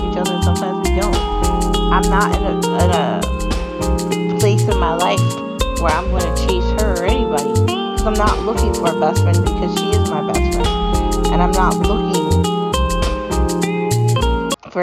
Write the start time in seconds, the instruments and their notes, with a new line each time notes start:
Already playing: tine electric piano F3 G#3 D#4 G4, ambient pad F3 G#3 D#4 G5, clean electric guitar G#4
0.25 clean electric guitar G4, shaker
0.41 sub bass F2, shaker
0.56 shaker
0.84 sub bass C2, clean electric guitar F4, kick, shaker
1.01 sub bass F1, shaker
1.13 clean electric guitar G#4, kick, snare, shaker
1.31 sub bass F1
1.42 tine electric piano F3 D#4 G4 G#4, kick, shaker
1.61 shaker
1.74 clean electric guitar G#4, shaker
2.03 sub bass F1, shaker
2.21 shaker
2.30 sub bass F1, tine electric piano F3 D#4 G4, ambient pad F4, clean electric guitar G4, kick, shaker
2.35 tine electric piano G#4
2.63 clean electric guitar A#4, shaker
2.79 sub bass F2, shaker
2.93 clean electric guitar G#4, shaker
3.21 sub bass C2, clean electric guitar C5, kick, shaker
3.39 sub bass F1, shaker
3.51 kick, snare, shaker
3.79 sub bass C2, tine electric piano F3 D#4 G4 G#4, kick, shaker
3.99 shaker
4.12 clean electric guitar G#4, shaker
4.40 sub bass A#2, ambient pad G#3 A#3 C#4, shaker
4.58 shaker
4.67 sub bass A#1, tine electric piano A#3 G#4 A#4, kick, shaker
4.72 tine electric piano C#4, clean electric guitar A#4
5.00 clean electric guitar C#5, shaker
5.17 sub bass A#2, shaker
5.30 shaker
5.59 sub bass F1, clean electric guitar C5, kick, shaker
5.76 sub bass A#1, shaker
5.88 kick, snare, shaker
6.06 sub bass A#1
6.17 tine electric piano A#3 G#4 C5 C#5, kick, shaker
6.36 shaker
6.49 clean electric guitar A#4, shaker
6.78 sub bass A#1, shaker
6.96 shaker
7.05 sub bass G1, tine electric piano G3 F4 A4, ambient pad G3 A#3 F4 A5, clean electric guitar A4, kick, shaker
7.10 tine electric piano A#3
7.38 shaker
7.55 sub bass G2, shaker
7.68 clean electric guitar G4, shaker
7.96 sub bass D1, kick, shaker
8.14 sub bass G1, shaker
8.26 kick, snare, shaker
8.55 sub bass D2, tine electric piano G3 F4 A4 A#4, kick, shaker
8.74 shaker
8.87 clean electric guitar A#4, shaker
9.16 sub bass G2, shaker
9.34 shaker
9.43 sub bass F1, tine electric piano F3 D#4 G4, ambient pad F3 G#3 D#4 G5, kick, shaker
9.47 tine electric piano G#3, clean electric guitar G#4
9.77 clean electric guitar G4, shaker
9.92 sub bass F2, shaker
10.05 shaker
10.34 sub bass C2, clean electric guitar F4, kick, shaker
10.51 sub bass F1, shaker
10.60 clean electric guitar A#4, kick, snare
10.64 clean electric guitar G#4, shaker
10.81 sub bass F1
10.93 tine electric piano F3 D#4 G4 G#4, kick, shaker
11.12 shaker
11.24 clean electric guitar G#4, shaker
11.53 sub bass F1, shaker
11.71 shaker
11.80 sub bass F1, tine electric piano F3 D#4 G4, ambient pad F4, kick
11.84 clean electric guitar G4, tine electric piano G#4, shaker
12.14 clean electric guitar A#4, shaker
12.30 sub bass F2, shaker
12.44 clean electric guitar G#4, shaker
12.72 sub bass C2, clean electric guitar C5, kick, shaker
12.89 sub bass F1, shaker
13.01 kick, snare, shaker
13.30 sub bass C2, tine electric piano F3 D#4 G4 G#4, kick, shaker
13.49 shaker
13.62 clean electric guitar G#4, shaker
13.91 sub bass A#2, ambient pad G#3 A#3 C#4, shaker
14.08 shaker
14.16 tine electric piano A#3 G#4, clean electric guitar C5
14.20 sub bass A#1, tine electric piano C#4 A#4, clean electric guitar A#4, kick, shaker
14.51 shaker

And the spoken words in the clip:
to each other and sometimes we don't. I'm not in a in a place in my life where I'm going to chase her or anybody because I'm not looking for a best friend because she is my best friend. And I'm not looking for